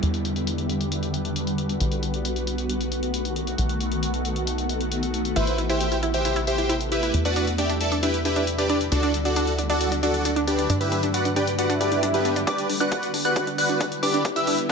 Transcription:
Already playing: D3 G3 B3, downlifter
0.03 E2 F#4, closed hi-hat
0.14 closed hi-hat
0.25 closed hi-hat
0.36 closed hi-hat
0.47 closed hi-hat
0.58 closed hi-hat
0.69 closed hi-hat
0.81 closed hi-hat
0.92 closed hi-hat
1.03 closed hi-hat
1.14 closed hi-hat
1.25 closed hi-hat
1.36 closed hi-hat
1.47 closed hi-hat
1.58 closed hi-hat
1.69 closed hi-hat
1.80 B1 D#3 A3 F#4, closed hi-hat
1.92 closed hi-hat
2.03 closed hi-hat
2.14 closed hi-hat
2.25 closed hi-hat
2.36 closed hi-hat
2.47 closed hi-hat
2.58 closed hi-hat
2.69 closed hi-hat
2.81 closed hi-hat
2.92 closed hi-hat
3.03 closed hi-hat
3.14 closed hi-hat
3.25 closed hi-hat
3.36 closed hi-hat
3.47 closed hi-hat
3.58 B1, closed hi-hat
3.69 closed hi-hat
3.81 closed hi-hat
3.92 closed hi-hat
4.03 closed hi-hat
4.14 closed hi-hat
4.25 closed hi-hat
4.36 closed hi-hat
4.47 closed hi-hat
4.58 closed hi-hat
4.69 closed hi-hat
4.81 closed hi-hat
4.92 closed hi-hat
5.03 closed hi-hat
5.14 closed hi-hat
5.25 closed hi-hat
5.36 A1 C3 A3 E4 B4 C5 E5, closed hi-hat
5.47 closed hi-hat
5.58 E4, closed hi-hat
5.69 E4 G4 C5 E5 G5, closed hi-hat
5.81 closed hi-hat
5.92 E4, closed hi-hat
6.03 E4, closed hi-hat
6.14 G4 C5 E5 G5, closed hi-hat
6.25 E4, closed hi-hat
6.36 E4, closed hi-hat
6.47 G4 C5 E5 G5, closed hi-hat
6.58 E4, closed hi-hat
6.69 E4, closed hi-hat
6.81 closed hi-hat
6.92 E4 G4 B4 E5, closed hi-hat
7.03 E4, closed hi-hat
7.14 E2 D3 G3, closed hi-hat
7.25 D4 F#4 B4 D5 F#5, closed hi-hat
7.36 D4, closed hi-hat
7.47 closed hi-hat
7.58 D4 G4 D5 E5 G5, closed hi-hat
7.69 D4, closed hi-hat
7.81 A4 D5 E5 A5, closed hi-hat
7.92 D4, closed hi-hat
8.03 D4 E4 G4 B4 E5, closed hi-hat
8.14 closed hi-hat
8.25 D4 E4 G4 B4 E5, closed hi-hat
8.36 D4, closed hi-hat
8.47 closed hi-hat
8.58 D4 G4 B4 D5, closed hi-hat
8.70 D4, closed hi-hat
8.81 closed hi-hat
8.92 D2 F#3 A3 D4 F#4 A4 D5, closed hi-hat
9.03 D4, closed hi-hat
9.14 closed hi-hat
9.25 D4 F#4 A4 D5 F#5, closed hi-hat
9.36 D4, closed hi-hat
9.47 closed hi-hat
9.58 D4, closed hi-hat
9.70 D4 F#4 A4 D5 F#5, closed hi-hat
9.81 closed hi-hat
9.92 D4, closed hi-hat
10.03 D4 F#4 A4 D5 F#5, closed hi-hat
10.14 closed hi-hat
10.25 D4, closed hi-hat
10.36 D4, closed hi-hat
10.47 D4 G4 B4 D5, closed hi-hat
10.58 D4, closed hi-hat
10.70 G2 G3 B3 D4 G4, closed hi-hat
10.80 E4 G4 B4 E5, closed hi-hat
10.92 D4, closed hi-hat
11.03 D4, closed hi-hat
11.14 F#4 B4 D5 F#5, closed hi-hat
11.25 D4, closed hi-hat
11.36 D4 G4 B4 D5 G5, closed hi-hat
11.47 closed hi-hat
11.58 D4 F#4 B4 D5 F#5, closed hi-hat, swell
11.70 D4, closed hi-hat
11.81 D4 G4 B4 D5, closed hi-hat
11.92 D4, closed hi-hat
12.03 D4, closed hi-hat
12.14 B3 D4 G4 B4, closed hi-hat
12.25 D4, closed hi-hat
12.36 D4, closed hi-hat
12.47 D3 G3 B3 D4 E4 G4 B4 D5 D6, kick, closed hi-hat
12.58 closed hi-hat
12.69 D4, open hi-hat
12.80 D4 F#4 B4 D5 F#5 F#6, closed hi-hat
12.92 kick, closed hi-hat
13.03 D4, closed hi-hat
13.14 D4, open hi-hat
13.25 F#4 B4 D5 F#5 F#6, closed hi-hat
13.36 D4, kick, closed hi-hat
13.47 D4, closed hi-hat
13.58 F#4 B4 D5 F#5 F#6, open hi-hat
13.69 D4, closed hi-hat
13.80 D4, kick, closed hi-hat
13.92 closed hi-hat
14.03 D4 G4 B4 D5 D6, open hi-hat
14.14 D4, closed hi-hat
14.25 kick, closed hi-hat
14.36 D4 E4 G4 B4 E5 E6, closed hi-hat
14.47 D4, open hi-hat
14.58 closed hi-hat

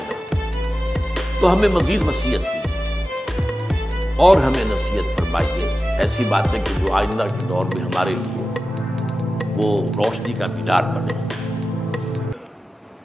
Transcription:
Already playing: A4 A5
0.11 cross-stick, closed hi-hat
0.22 closed hi-hat
0.29 A1 A4, kick, closed hi-hat
0.33 A5, closed hi-hat
0.53 B4 B5, closed hi-hat
0.64 closed hi-hat
0.75 C5 C6
0.95 A1, kick, cross-stick, closed hi-hat
1.17 snare, clap, closed hi-hat
1.48 closed hi-hat
1.80 A1 D5 D6, kick, cross-stick
2.01 A1 C5 C6, kick, closed hi-hat
2.22 D5 D6, closed hi-hat
2.33 closed hi-hat
2.43 E5 E6, closed hi-hat
2.64 A1 D5 D6, kick, cross-stick, closed hi-hat
2.86 closed hi-hat
3.07 C5 C6
3.17 closed hi-hat
3.28 A1 B4 B5, snare, clap
3.38 A2, kick
3.49 cross-stick, closed hi-hat
3.60 closed hi-hat
3.70 A1 A4 A5, kick, closed hi-hat
3.91 B4 B5, closed hi-hat
4.02 closed hi-hat
4.13 C5 C6
4.33 A1, kick, cross-stick, closed hi-hat
4.55 snare, clap, closed hi-hat
4.86 closed hi-hat
5.18 A1 D5 D6, kick, cross-stick
5.39 A1 C5 C6, kick, closed hi-hat
5.60 D5 D6, closed hi-hat
5.71 closed hi-hat
5.82 E5 E6
6.02 A2 D5 D6, kick, cross-stick, closed hi-hat
6.24 closed hi-hat
6.45 A1 C5 C6, kick
6.56 closed hi-hat
6.66 A1 A4 A5, snare, clap
6.76 A1, kick
6.87 cross-stick, closed hi-hat
6.98 closed hi-hat
7.05 A2 E3 A3 C4 A4, closed hi-hat
7.12 closed hi-hat
7.29 C3, closed hi-hat
7.40 closed hi-hat
7.50 E3
7.71 A3, cross-stick, closed hi-hat
7.93 C4, snare, clap, closed hi-hat
8.14 A3
8.24 closed hi-hat
8.35 E3
8.56 C3, cross-stick
8.77 A2, closed hi-hat
8.98 C3, closed hi-hat
9.09 closed hi-hat
9.19 E3, closed hi-hat
9.40 A3, cross-stick, closed hi-hat
9.61 C4, closed hi-hat
9.83 A3
9.94 closed hi-hat
10.04 E3, snare, clap
10.25 C3, cross-stick, closed hi-hat
10.36 closed hi-hat
10.46 A2 E3 C4, closed hi-hat
10.67 C3, closed hi-hat
10.78 closed hi-hat
10.88 E3
11.09 A3, cross-stick, closed hi-hat
11.31 C4, snare, clap, closed hi-hat
11.52 A3
11.62 closed hi-hat
11.73 E3
11.94 C3, cross-stick
12.15 A2, closed hi-hat

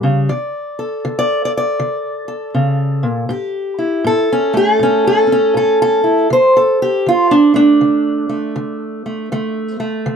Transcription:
Already playing: G3
0.03 C#3
0.29 D3 D5
0.79 A4
1.05 D3
1.19 D5
1.45 D5
1.57 D5
1.79 D3
2.28 A4
2.54 C#3
3.03 A#2
3.29 A2 G4
3.79 E4
4.04 A2 A4
4.32 C#4
4.53 A3 G#4
4.74 A4
4.79 A2 C#4
5.07 A4
5.27 C#4
5.32 C#4
5.54 A2 A4
5.82 A4
6.04 E4
6.30 D3 C5
6.57 A4
6.82 G4
7.06 D3 F4
7.31 D4
7.54 A3 D4
7.81 D3
8.29 A3
8.56 D3
9.06 A3
9.32 D3 A3
9.80 A3
10.06 D3

